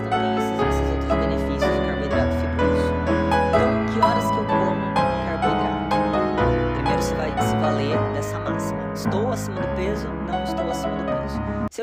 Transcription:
grand piano
Already playing: A1 A2 F#3 A3 C#4 G#4 A4 E5 F#5
0.12 F#3 A3 C#4 A4 F#5
0.37 C#4 A4
0.59 C#1 C#2 C#4 G#4
1.10 E3 G#3 C#4 G#4 E5
1.61 E3 G#3 C#4 F#4 D5
2.11 E1 E2 E4 C#5
2.59 E3 G#3 C#4 D4 B4
3.07 E3 G#3 C#4 E4 C#5
3.31 B4 G#5
3.53 A1 A2 G#4 E5
4.02 E3 G#3 C#4 E5 B5
4.49 E3 G#3 C#4 C#5 A5
4.96 C1 C2 C5 G#5
5.42 D#3 G#3 D#4 A4 F#5
5.91 D#3 G#3 D#4 C5 G#5
6.13 F#4 D#5
6.38 B0 B1 F4 B4
6.86 F3 G#3 C#4 B4 G#5
7.37 A1 A2 F#3 C#4 A4 F#5
7.63 F#4 D#5
7.91 G#1 G#2 G#4 D#5
8.45 E3 G#3 C#4 E4 C#5
9.05 G#1 G#2 D#3 G#3 C4
9.57 C#2 C#5
9.71 G#3
9.85 E3
9.96 G#3
10.10 E3
10.20 G#3
10.33 C#4 F#5
10.48 E4
10.58 C#4 E5
10.70 E3 F#5
10.84 G#3 E5
10.96 C#4 C#5
11.08 C#2 D#5
11.23 G#3
11.35 G#2
11.47 G#3
11.61 G#2

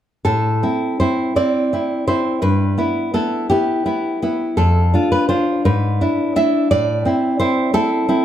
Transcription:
nylon-string guitar
0.25 A2 A4
0.63 C4 E4
1.00 C4 E4 C5
1.36 C4 E4 D5
1.73 C4 E4
2.07 C4 E4 C5
2.42 G2 B4
2.78 B3 E4
3.14 B3 E4 A4
3.50 B3 E4 G4
3.86 B3 E4
4.22 B3 E4
4.57 F2 A4
4.94 D4 F4
5.12 B4
5.29 D4 F4 C5
5.65 G#2 B4
6.01 D4 E4
6.36 D4 E4 E5
6.71 A2 D5
7.05 C4 E4
7.40 C4 E4 C5
7.74 C4 E4 A4
8.09 C4 E4

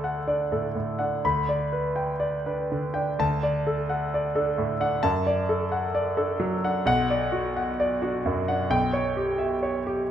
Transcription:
grand piano
Already playing: D2 A4 D5 A5
0.04 F#5
0.27 D4 D5
0.52 A2 A4
0.75 A2
0.99 D4 F#5
1.25 D2 B5
1.49 D5
1.73 B4
1.96 G5
2.20 D5
2.46 D4 B4
2.72 D3
2.94 D4 G5
3.19 D2 A5
3.43 D5
3.67 A4
3.89 F#5
4.14 D5
4.35 D4 A4
4.58 A2
4.80 D4 F#5
5.03 F#2 A5
5.27 D5
5.49 A4
5.72 F#5
5.95 D5
6.17 D4 A4
6.40 F#3
6.64 D4 F#5
6.86 B1 F#5
7.10 D5
7.32 F#4
7.57 F#5
7.80 D5
8.02 D4 F#4
8.26 F#2
8.48 D4 F#5
8.70 B1 G5
8.93 C#5
9.17 G4
9.38 E5
9.63 C#5
9.87 G4

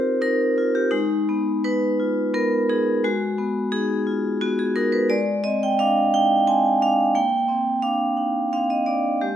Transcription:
vibraphone
Already playing: C4 D#4 F4 G4 A#4 C5
0.21 D#4 A#4
0.58 F4
0.75 G4
0.91 G#3 D#4
1.29 B3
1.64 D#4 B4
2.00 F4
2.34 B3 A#4
2.69 D#4 G#4
3.04 G#3 F#4
3.38 B3
3.72 D#4 G#4
4.07 F4
4.41 B3 F#4
4.59 G#4
4.76 D#4 A#4
4.92 B4
5.10 G#3 D5
5.44 C4 D#5
5.63 G5
5.79 D4 F5
6.14 D#4 G5
6.47 C4 G#5
6.82 D4 F5
7.15 A#3 G5
7.48 C4
7.82 D4 F5
8.17 D#4
8.53 C4 F5
8.70 D#5
8.86 D4 D5
9.21 G#3 G4

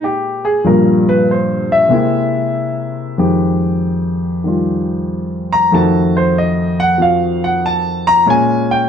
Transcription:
grand piano
Already playing: A#2 G#3 A#3 C5
0.04 G4
0.45 G#4
0.64 G2 A#2 F3 G3 A#4
1.09 B4
1.31 C5
1.72 E5
1.89 C3 G#3 A#3 C4
1.94 E4
3.18 F2 D#3 G#3 G4
4.44 D#3 G3 F4
5.53 A#5
5.72 F2 D#3 A3 F#4 A5
6.17 C5
6.38 D#5
6.80 F#5
6.98 F3 C4 F#4 F5
7.44 F#5
7.66 A5
8.07 A#5
8.26 A#2 G#3 C#4
8.30 G#5
8.71 G5

